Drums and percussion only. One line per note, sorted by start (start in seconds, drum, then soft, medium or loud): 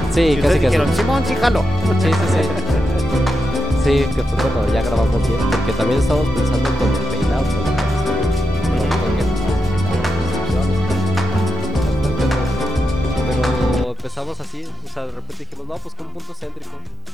0.02 kick medium
0.14 kick loud
0.14 cabasa loud
0.30 closed hi-hat medium
0.30 cabasa medium
0.43 kick loud
0.43 closed hi-hat medium
0.43 cabasa soft
0.59 closed hi-hat soft
0.72 cabasa loud
0.87 closed hi-hat medium
0.87 cabasa medium
0.99 clap loud
0.99 closed hi-hat medium
0.99 cabasa soft
1.15 closed hi-hat medium
1.28 cabasa medium
1.43 kick loud
1.43 closed hi-hat medium
1.43 cabasa medium
1.56 closed hi-hat medium
1.56 cabasa medium
1.86 cabasa medium
2.00 closed hi-hat medium
2.00 cabasa medium
2.13 clap loud
2.13 closed hi-hat medium
2.13 cabasa soft
2.43 cabasa medium
2.57 closed hi-hat medium
2.57 cabasa medium
2.69 kick loud
2.69 closed hi-hat medium
2.69 cabasa medium
2.86 closed hi-hat soft
2.99 cabasa medium
3.14 closed hi-hat medium
3.14 cabasa medium
3.27 clap loud
3.27 closed hi-hat medium
3.27 cabasa soft
3.42 closed hi-hat soft
3.55 cabasa medium
3.70 kick loud
3.70 closed hi-hat medium
3.70 cabasa medium
3.84 closed hi-hat medium
3.84 cabasa medium
3.99 closed hi-hat soft
4.11 kick medium
4.11 cabasa medium
4.27 closed hi-hat medium
4.27 cabasa medium
4.40 clap loud
4.40 closed hi-hat medium
4.40 cabasa medium
4.55 kick medium
4.68 kick loud
4.68 cabasa medium
4.84 closed hi-hat medium
4.84 cabasa medium
4.96 kick loud
4.96 closed hi-hat medium
4.96 high bongo soft
4.96 cabasa medium
5.12 closed hi-hat soft
5.12 high conga medium
5.24 high bongo medium
5.24 low conga medium
5.24 cabasa medium
5.39 closed hi-hat medium
5.39 cabasa medium
5.52 clap loud
5.52 closed hi-hat medium
5.52 cabasa soft
5.69 closed hi-hat medium
5.69 high bongo soft
5.81 low conga medium
5.81 cabasa medium
5.97 kick loud
5.97 closed hi-hat medium
5.97 high bongo medium
5.97 cabasa medium
6.09 closed hi-hat medium
6.09 cabasa soft
6.37 high bongo soft
6.37 cabasa medium
6.53 closed hi-hat medium
6.53 cabasa medium
6.66 clap medium
6.66 closed hi-hat medium
6.66 high bongo medium
6.66 cabasa medium
6.82 high conga medium
6.94 cabasa medium
7.10 closed hi-hat medium
7.10 high bongo soft
7.10 cabasa medium
7.22 kick loud
7.22 closed hi-hat medium
7.22 cabasa medium
7.38 closed hi-hat soft
7.38 high bongo medium
7.38 high conga medium
7.50 low conga medium
7.50 cabasa medium
7.65 closed hi-hat medium
7.65 cabasa medium
7.79 clap medium
7.79 closed hi-hat medium
7.79 high bongo medium
7.79 cabasa soft
7.94 closed hi-hat soft
8.06 high bongo medium
8.06 low conga medium
8.06 cabasa medium
8.23 kick loud
8.23 closed hi-hat medium
8.23 cabasa medium
8.36 closed hi-hat medium
8.36 cabasa medium
8.52 high bongo soft
8.64 kick medium
8.64 cabasa medium
8.80 closed hi-hat medium
8.80 high bongo medium
8.80 cabasa medium
8.92 clap medium
8.92 closed hi-hat medium
8.92 cabasa medium
9.08 kick medium
9.08 high conga medium
9.20 kick loud
9.20 high bongo medium
9.20 cabasa medium
9.36 closed hi-hat medium
9.36 cabasa medium
9.48 kick loud
9.48 closed hi-hat medium
9.48 high bongo medium
9.48 cabasa soft
9.64 closed hi-hat medium
9.64 high conga medium
9.77 low conga medium
9.77 cabasa medium
9.93 closed hi-hat medium
9.93 high bongo medium
9.93 cabasa medium
10.05 clap loud
10.05 closed hi-hat medium
10.05 cabasa medium
10.20 closed hi-hat medium
10.20 high bongo medium
10.33 low conga medium
10.33 cabasa medium
10.49 kick loud
10.49 closed hi-hat medium
10.49 cabasa medium
10.62 closed hi-hat medium
10.62 high bongo medium
10.62 cabasa medium
10.90 high bongo medium
10.90 cabasa medium
11.06 closed hi-hat medium
11.06 cabasa medium
11.18 clap loud
11.18 closed hi-hat medium
11.18 cabasa medium
11.34 high bongo medium
11.34 high conga loud
11.47 cabasa medium
11.62 closed hi-hat medium
11.62 high bongo medium
11.62 cabasa medium
11.75 kick loud
11.75 closed hi-hat medium
11.75 cabasa medium
11.90 closed hi-hat soft
11.90 high conga medium
12.04 high bongo medium
12.04 low conga loud
12.04 cabasa medium
12.19 closed hi-hat medium
12.19 cabasa medium
12.31 clap medium
12.31 closed hi-hat medium
12.31 high bongo medium
12.31 cabasa medium
12.48 closed hi-hat medium
12.60 low conga medium
12.60 cabasa medium
12.76 kick loud
12.76 closed hi-hat medium
12.76 high bongo soft
12.76 cabasa medium
12.88 closed hi-hat medium
12.88 cabasa soft
13.04 closed hi-hat soft
13.04 high bongo medium
13.17 cabasa medium
13.32 closed hi-hat medium
13.32 cabasa medium
13.44 clap loud
13.44 closed hi-hat medium
13.44 high bongo medium
13.44 cabasa medium
13.61 closed hi-hat medium
13.61 high conga medium
13.73 high bongo medium
13.73 cabasa medium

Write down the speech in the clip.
Sí, y casi ustedes casi. dijeron, Simón, sí, jalo. Sí, sí, sí. Sí, que fue cuando ya grabamos bien, porque también estábamos pensando con el peinado, con el Rata Studio. Pero fue que empezamos a checar opciones y todo eso. ya. Al final quedó como que. Pero empezamos así, o sea, de repente dijimos, no, pues con un punto céntrico